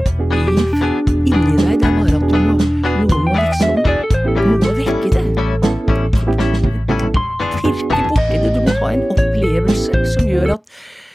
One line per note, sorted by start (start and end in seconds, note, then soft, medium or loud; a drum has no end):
0.06 0.90 E1 medium
0.06 kick loud
0.06 closed hi-hat medium
0.19 0.59 B3 medium
0.19 0.59 D4 medium
0.19 0.60 F#4 medium
0.19 0.60 G#4 medium
0.31 0.47 E3 medium
0.31 0.48 B3 medium
0.31 0.48 D4 medium
0.31 0.48 G#4 medium
0.48 0.71 G4 medium
0.56 snare loud
0.56 closed hi-hat medium
0.73 1.32 D4 medium
0.80 0.98 E3 medium
0.80 1.30 B3 medium
0.80 0.98 B3 medium
0.80 1.31 D4 medium
0.80 0.99 D4 medium
0.80 1.31 F#4 medium
0.80 1.31 G#4 medium
0.80 0.99 G#4 medium
1.07 1.71 E1 loud
1.07 kick loud
1.07 closed hi-hat medium
1.32 1.48 E3 medium
1.32 1.49 B3 medium
1.32 1.49 D4 medium
1.32 2.82 D4 loud
1.32 1.50 G#4 medium
1.57 1.99 B3 medium
1.57 1.99 D4 medium
1.57 2.00 F#4 medium
1.57 2.00 G#4 medium
1.57 snare loud
1.57 closed hi-hat medium
1.83 2.04 E1 medium
1.83 1.99 E3 medium
1.83 2.00 B3 medium
1.83 2.00 D4 medium
1.83 2.00 G#4 medium
1.83 kick medium
2.08 3.11 E1 loud
2.08 kick loud
2.08 closed hi-hat medium
2.21 2.62 B3 medium
2.21 2.62 D4 medium
2.21 2.62 F#4 medium
2.21 2.62 G#4 loud
2.33 2.50 E3 medium
2.33 2.50 B3 medium
2.33 2.51 D4 medium
2.33 2.51 G#4 medium
2.59 snare loud
2.59 closed hi-hat medium
2.83 3.00 E3 medium
2.83 3.33 B3 medium
2.83 3.01 B3 medium
2.83 3.33 D4 medium
2.83 3.01 D4 medium
2.83 3.34 F#4 medium
2.83 3.01 G#4 medium
2.83 3.34 B4 medium
3.09 3.73 E2 loud
3.09 3.25 C6 loud
3.09 kick loud
3.09 closed hi-hat medium
3.27 3.36 G5 medium
3.34 3.51 E3 medium
3.34 3.51 B3 medium
3.34 3.52 D4 medium
3.34 3.52 G#4 medium
3.34 3.50 E5 loud
3.52 3.62 G5 medium
3.59 4.02 B3 medium
3.59 4.02 D4 medium
3.59 4.02 F#4 medium
3.59 4.03 G#4 medium
3.59 3.75 E5 medium
3.59 snare loud
3.59 closed hi-hat medium
3.77 3.87 D#5 loud
3.85 3.97 E1 medium
3.85 4.01 E3 medium
3.85 4.02 B3 medium
3.85 4.02 D4 medium
3.85 4.03 G#4 medium
3.85 4.01 D5 loud
3.85 kick medium
3.99 muted fingered electric bass stroke soft
4.03 4.13 A4 loud
4.11 4.95 A1 loud
4.11 4.26 C5 loud
4.11 kick loud
4.11 closed hi-hat medium
4.24 4.64 B3 medium
4.24 4.65 C#4 medium
4.24 4.65 E4 medium
4.24 4.65 G4 medium
4.24 4.37 A4 medium
4.36 4.52 A2 medium
4.36 4.53 G3 medium
4.36 4.53 C#4 medium
4.36 4.53 E4 medium
4.40 4.63 G4 loud
4.61 6.11 A4 loud
4.61 snare loud
4.61 closed hi-hat medium
4.86 5.03 A2 medium
4.86 5.03 G3 medium
4.86 5.35 B3 medium
4.86 5.36 C#4 medium
4.86 5.04 C#4 medium
4.86 5.36 E4 medium
4.86 5.04 E4 loud
4.86 5.36 G4 medium
5.12 5.76 A1 loud
5.12 kick loud
5.12 closed hi-hat medium
5.37 5.54 A2 medium
5.37 5.54 G3 loud
5.37 5.54 C#4 loud
5.37 5.55 E4 medium
5.62 6.04 B3 loud
5.62 6.05 C#4 loud
5.62 6.05 E4 loud
5.62 6.05 A4 loud
5.62 snare loud
5.62 closed hi-hat medium
5.88 6.09 A1 medium
5.88 6.04 A2 medium
5.88 6.05 G3 medium
5.88 6.05 C#4 medium
5.88 6.05 E4 medium
5.88 kick medium
6.13 7.15 A1 loud
6.13 kick loud
6.13 snare medium
6.27 6.67 B3 medium
6.27 6.67 C#4 medium
6.27 6.67 E4 medium
6.27 6.68 G4 loud
6.38 6.55 A2 medium
6.38 6.55 G3 medium
6.38 6.56 C#4 medium
6.38 6.56 E4 loud
6.38 snare medium
6.53 snare medium
6.63 kick medium
6.63 high tom medium
6.88 7.05 A2 medium
6.88 7.06 G3 medium
6.88 7.14 B3 medium
6.88 7.15 C#4 medium
6.88 7.06 C#4 medium
6.88 7.15 E4 medium
6.88 7.07 E4 loud
6.88 7.15 A4 loud
6.88 high tom medium
7.03 mid tom medium
7.14 7.78 E1 loud
7.14 7.90 C6 loud
7.14 kick loud
7.14 mid tom medium
7.40 7.56 E3 medium
7.40 7.56 B3 medium
7.40 7.57 D4 medium
7.40 7.57 G#4 medium
7.40 mid tom medium
7.54 mid tom medium
7.64 8.07 B3 medium
7.64 8.07 D4 medium
7.64 8.07 F#4 medium
7.64 8.07 G#4 loud
7.64 mid tom medium
7.90 8.03 E1 medium
7.90 8.07 E3 medium
7.90 8.07 B3 medium
7.90 8.08 D4 medium
7.90 8.08 G#4 medium
7.90 8.17 A5 loud
7.90 floor tom loud
8.04 muted fingered electric bass stroke soft
8.04 floor tom medium
8.16 9.01 A1 medium
8.16 8.64 D#5 medium
8.16 kick loud
8.16 crash medium
8.29 8.70 B3 medium
8.29 8.70 C#4 medium
8.29 8.70 E4 medium
8.29 8.70 G4 medium
8.66 9.17 C#5 medium
8.66 snare loud
8.66 closed hi-hat medium
8.90 9.41 B3 medium
8.90 9.41 C#4 medium
8.90 9.41 E4 medium
8.90 9.42 G4 medium
9.17 9.81 A1 medium
9.17 9.42 C#5 medium
9.17 kick medium
9.17 closed hi-hat medium
9.44 9.96 A4 medium
9.67 10.10 B3 medium
9.67 10.10 C#4 medium
9.67 10.10 E4 medium
9.67 10.10 G4 medium
9.67 snare loud
9.67 closed hi-hat medium
9.93 10.15 A1 medium
9.93 10.46 C5 medium
9.93 kick medium
10.19 10.54 D2 loud
10.19 kick loud
10.19 closed hi-hat medium
10.32 10.54 A3 medium
10.32 10.54 C4 medium
10.32 10.54 E4 medium
10.32 10.54 F#4 medium
10.46 10.54 A4 medium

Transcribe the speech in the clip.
i, inni deg. Det er bare at du må Noen må liksom Noen må vekke det. Pirke borti det. Du må ha en opplevelse som gjør at,